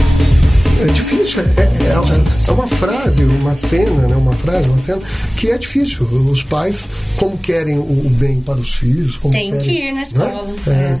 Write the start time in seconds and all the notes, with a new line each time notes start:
Already playing: E1
0.09 ride
0.20 snare, ride
0.31 kick
0.43 kick, ride
0.65 E1, snare, ride
0.77 muted picked electric bass stroke
0.88 D2, snare, ride
1.12 snare, ride
1.34 ride
1.46 kick
1.57 B1, kick, ride
1.80 snare, ride
1.92 ride
2.03 D2, open hi-hat
2.15 kick
2.26 A1, kick, ride
2.49 A1, ride
2.71 G1, snare, ride
2.94 ride
3.06 kick
3.17 kick, ride
3.29 snare
3.41 ride
3.52 muted picked electric bass stroke
3.63 A1, snare, ride
3.75 ride
3.86 snare, ride
3.98 kick
4.09 kick, ride
4.32 A1, snare, ride
4.44 muted picked electric bass stroke
4.55 G1, snare, ride
4.78 snare, ride
5.01 ride
5.12 kick
5.24 E1, kick, ride
5.46 snare, ride
5.58 ride
5.69 G1, open hi-hat
5.81 kick
5.92 E1, kick, ride
6.15 E1, ride
6.38 D2, snare, ride
6.61 ride
6.84 snare, ride
7.07 ride
7.18 muted picked electric bass stroke, kick
7.30 E1, snare, ride
7.41 ride
7.53 snare, ride
7.64 ride
7.76 snare, ride
7.87 snare, ride
7.99 E1, ride
8.10 snare, ride
8.21 D2, snare, ride
8.44 snare, ride
8.67 ride
8.79 kick
8.90 B1, snare, ride
9.01 snare, ride
9.13 B1, snare, ride
9.24 snare, ride
9.36 G1, kick, ride